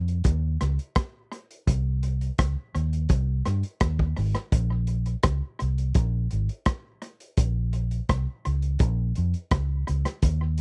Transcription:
0.00 0.21 F2 medium
0.08 closed hi-hat soft
0.24 0.56 D#2 medium
0.24 kick loud
0.24 closed hi-hat medium
0.61 0.77 C#2 medium
0.61 cross-stick medium
0.61 closed hi-hat medium
0.79 closed hi-hat soft
0.95 kick loud
0.95 cross-stick loud
0.95 closed hi-hat medium
1.32 closed hi-hat medium
1.51 closed hi-hat medium
1.67 2.29 C2 medium
1.67 kick loud
1.67 closed hi-hat medium
2.03 closed hi-hat medium
2.21 closed hi-hat medium
2.38 2.55 C#2 medium
2.38 kick loud
2.38 cross-stick loud
2.38 closed hi-hat medium
2.75 3.06 D#2 medium
2.75 closed hi-hat medium
2.93 closed hi-hat soft
3.09 3.41 C2 loud
3.09 kick loud
3.09 closed hi-hat medium
3.46 3.62 G2 medium
3.46 cross-stick medium
3.46 closed hi-hat medium
3.63 closed hi-hat soft
3.80 4.12 D#2 medium
3.80 kick loud
3.80 cross-stick loud
3.80 closed hi-hat medium
3.99 kick medium
4.17 4.33 G#1 medium
4.17 open hi-hat medium
4.35 cross-stick medium
4.35 closed hi-hat medium
4.52 5.14 A#1 medium
4.52 kick loud
4.52 closed hi-hat medium
4.87 closed hi-hat medium
5.06 closed hi-hat soft
5.23 5.40 C#2 medium
5.23 kick loud
5.23 cross-stick loud
5.23 closed hi-hat loud
5.60 5.92 C2 medium
5.60 closed hi-hat medium
5.78 closed hi-hat soft
5.94 6.27 A#1 loud
5.94 kick loud
5.94 closed hi-hat medium
6.31 6.48 G#1 medium
6.31 closed hi-hat medium
6.49 closed hi-hat soft
6.66 kick loud
6.66 cross-stick loud
6.66 closed hi-hat medium
7.02 closed hi-hat medium
7.20 closed hi-hat medium
7.37 8.00 A#1 medium
7.37 kick loud
7.37 closed hi-hat loud
7.73 closed hi-hat medium
7.91 closed hi-hat medium
8.09 8.25 C2 medium
8.09 kick loud
8.09 cross-stick loud
8.09 closed hi-hat medium
8.45 8.77 C#2 medium
8.45 closed hi-hat medium
8.62 closed hi-hat soft
8.79 9.12 A#1 loud
8.79 kick loud
8.79 closed hi-hat medium
9.15 9.33 F2 medium
9.15 closed hi-hat medium
9.34 closed hi-hat soft
9.51 9.83 C#2 medium
9.51 kick loud
9.51 cross-stick loud
9.51 closed hi-hat medium
9.88 10.04 C#2 medium
9.88 closed hi-hat medium
10.05 cross-stick medium
10.05 closed hi-hat medium
10.22 10.61 D#2 medium
10.22 kick loud
10.22 closed hi-hat medium
10.58 closed hi-hat medium

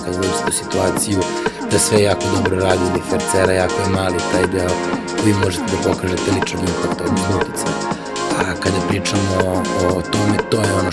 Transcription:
0.00 10.89 G#3 medium
0.00 3.90 D#4 medium
0.00 10.89 F4 medium
0.00 7.87 A#4 medium
0.11 0.38 D#1 medium
0.11 shaker medium
0.23 open hi-hat medium
0.23 shaker medium
0.37 0.67 C2 medium
0.37 shaker loud
0.47 kick loud
0.47 cross-stick loud
0.47 shaker medium
0.62 shaker medium
0.72 1.23 C2 medium
0.72 open hi-hat medium
0.72 shaker medium
0.87 shaker medium
0.97 kick loud
0.97 mid tom medium
0.97 shaker medium
1.11 shaker medium
1.21 1.31 F1 medium
1.21 open hi-hat medium
1.21 shaker medium
1.36 shaker medium
1.46 kick loud
1.46 cross-stick loud
1.46 shaker loud
1.60 mid tom medium
1.60 shaker medium
1.71 1.89 F1 medium
1.71 open hi-hat medium
1.71 shaker medium
1.86 shaker loud
1.96 2.06 F1 medium
1.96 kick loud
1.96 shaker loud
2.10 2.37 D#1 medium
2.10 shaker medium
2.21 open hi-hat medium
2.21 shaker medium
2.35 2.65 C2 medium
2.35 mid tom medium
2.35 shaker medium
2.45 kick loud
2.45 cross-stick loud
2.45 shaker medium
2.60 shaker medium
2.70 3.15 C2 medium
2.70 cross-stick medium
2.70 open hi-hat medium
2.70 shaker medium
2.85 shaker medium
2.95 kick loud
2.95 shaker medium
3.09 mid tom medium
3.09 shaker loud
3.20 open hi-hat medium
3.20 shaker medium
3.34 3.60 D#1 medium
3.34 shaker medium
3.45 kick loud
3.45 cross-stick loud
3.45 shaker medium
3.59 3.66 F2 loud
3.59 shaker medium
3.69 3.88 D#1 loud
3.69 open hi-hat medium
3.69 shaker medium
3.84 shaker loud
3.93 4.04 A#1 medium
3.93 10.89 C#4 medium
3.93 kick loud
3.93 djembe tone medium
3.93 high conga medium
3.93 shaker medium
4.08 4.34 G#1 medium
4.08 shaker medium
4.19 open hi-hat medium
4.19 shaker medium
4.33 4.63 F1 medium
4.33 djembe slap medium
4.33 high conga medium
4.33 djembe bass medium
4.33 shaker medium
4.44 kick loud
4.44 cross-stick loud
4.44 shaker medium
4.58 djembe tone medium
4.58 shaker medium
4.68 5.20 F2 medium
4.68 open hi-hat medium
4.68 high conga loud
4.68 shaker medium
4.83 shaker medium
4.93 kick loud
4.93 mid tom medium
4.93 high conga medium
4.93 shaker medium
5.08 shaker medium
5.18 5.28 A#1 medium
5.18 open hi-hat medium
5.18 djembe tone medium
5.18 low conga medium
5.18 shaker medium
5.33 shaker soft
5.43 kick loud
5.43 cross-stick loud
5.43 shaker loud
5.57 mid tom medium
5.57 shaker medium
5.68 5.86 A#1 medium
5.68 open hi-hat medium
5.68 shaker medium
5.82 shaker loud
5.92 6.02 A#1 loud
5.92 kick loud
5.92 djembe tone medium
5.92 high conga medium
5.92 shaker medium
6.07 6.33 G#1 medium
6.07 shaker soft
6.17 open hi-hat medium
6.17 low conga medium
6.17 shaker medium
6.31 6.62 F1 medium
6.31 mid tom medium
6.31 djembe slap medium
6.31 high conga medium
6.31 djembe bass medium
6.31 shaker medium
6.42 kick loud
6.42 cross-stick loud
6.42 shaker medium
6.57 djembe tone medium
6.57 shaker medium
6.67 7.11 F2 medium
6.67 open hi-hat medium
6.67 high conga loud
6.67 low conga medium
6.67 shaker medium
6.82 shaker soft
6.91 kick loud
6.91 high conga medium
6.91 shaker medium
7.06 mid tom medium
7.06 shaker medium
7.17 open hi-hat medium
7.17 high conga medium
7.17 shaker medium
7.31 7.57 G#1 medium
7.31 shaker soft
7.41 kick loud
7.41 cross-stick loud
7.41 djembe bass loud
7.41 shaker medium
7.54 7.63 A#2 loud
7.54 low conga medium
7.54 shaker medium
7.66 7.84 G#1 loud
7.66 open hi-hat medium
7.66 high conga medium
7.66 djembe tone medium
7.66 shaker medium
7.81 shaker medium
7.91 8.01 A#1 loud
7.91 10.89 C5 loud
7.91 kick loud
7.91 high conga medium
7.91 djembe tone medium
7.91 shaker medium
8.05 8.31 G#1 medium
8.05 shaker medium
8.16 open hi-hat medium
8.16 shaker soft
8.30 8.60 F1 medium
8.30 djembe slap medium
8.30 high conga medium
8.30 djembe bass loud
8.30 shaker medium
8.41 kick loud
8.41 cross-stick loud
8.41 shaker medium
8.55 djembe tone medium
8.55 shaker medium
8.65 9.17 F2 medium
8.65 open hi-hat medium
8.65 high conga medium
8.65 shaker medium
8.80 shaker medium
8.90 kick loud
8.90 mid tom medium
8.90 high conga medium
8.90 shaker medium
9.05 shaker medium
9.15 9.25 A#1 medium
9.15 open hi-hat medium
9.15 djembe tone medium
9.15 low conga loud
9.15 shaker soft
9.30 shaker soft
9.40 kick loud
9.40 cross-stick loud
9.40 shaker medium
9.54 mid tom medium
9.54 shaker medium
9.65 9.83 A#1 medium
9.65 open hi-hat medium
9.65 shaker soft
9.79 shaker medium
9.89 9.99 A#1 medium
9.89 kick loud
9.89 djembe tone medium
9.89 high conga medium
9.89 shaker medium
10.04 10.30 G#1 medium
10.04 shaker medium
10.14 open hi-hat medium
10.14 low conga medium
10.14 shaker soft
10.27 10.59 F1 medium
10.27 mid tom medium
10.27 djembe slap medium
10.27 high conga medium
10.27 djembe bass medium
10.27 shaker medium
10.39 kick loud
10.39 cross-stick loud
10.39 shaker medium
10.53 djembe tone medium
10.53 shaker medium
10.64 10.89 F2 medium
10.64 cross-stick medium
10.64 open hi-hat medium
10.64 high conga medium
10.64 low conga medium
10.64 shaker medium
10.79 shaker medium

